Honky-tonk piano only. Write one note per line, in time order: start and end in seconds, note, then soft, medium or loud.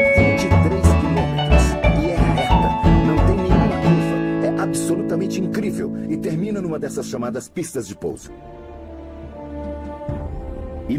0.04 0.12 C#5 medium
0.04 0.12 E5 medium
0.04 0.13 A5 medium
0.17 0.30 C#5 medium
0.17 0.30 E5 medium
0.17 0.30 F#5 medium
0.37 0.45 C#5 medium
0.37 0.45 E5 medium
0.37 0.46 A5 medium
0.51 0.63 C#5 loud
0.51 0.63 E5 loud
0.51 0.63 A5 loud
0.71 0.79 C#5 medium
0.71 0.79 E5 medium
0.71 0.79 A5 medium
0.83 0.96 C#5 loud
0.83 0.96 E5 medium
0.83 0.96 B5 loud
1.03 1.11 C#5 medium
1.03 1.12 E5 medium
1.03 1.12 A5 medium
1.16 1.29 D5 loud
1.16 1.29 F#5 loud
1.16 1.29 A5 loud
1.38 1.45 D5 medium
1.38 1.45 F#5 medium
1.38 1.45 A5 medium
1.50 1.62 D5 medium
1.50 1.62 F#5 medium
1.50 1.63 B5 medium
1.71 1.79 D5 medium
1.71 1.79 F#5 medium
1.71 1.79 A5 medium
1.83 1.95 D5 loud
1.83 1.96 F#5 loud
1.83 1.96 A5 loud
2.03 2.11 D5 medium
2.03 2.11 F#5 medium
2.03 2.12 A5 medium
2.15 2.28 D5 medium
2.15 2.28 F#5 medium
2.15 2.29 G#5 medium
2.36 2.44 D5 medium
2.36 2.44 F#5 medium
2.36 2.45 A5 medium
2.49 2.62 C#5 medium
2.49 2.62 E5 medium
2.49 2.62 A5 loud
2.70 2.78 C#5 medium
2.70 2.78 E5 medium
2.70 2.78 A5 medium
2.83 2.95 C#5 medium
2.83 2.95 E5 medium
2.83 2.96 A5 medium
3.04 3.11 C#5 medium
3.04 3.11 E5 medium
3.04 3.12 A5 loud
3.17 3.29 C#5 loud
3.17 3.29 E5 loud
3.17 3.29 A5 loud
3.37 3.45 C#5 medium
3.37 3.45 E5 medium
3.37 3.45 A5 medium
3.51 3.62 C#5 medium
3.51 3.63 E5 medium
3.51 3.63 A5 loud
3.70 3.78 C#5 medium
3.70 3.78 E5 medium
3.70 3.78 F#5 loud
3.82 7.05 C#5 medium
3.82 7.07 E5 medium
3.82 7.09 A5 loud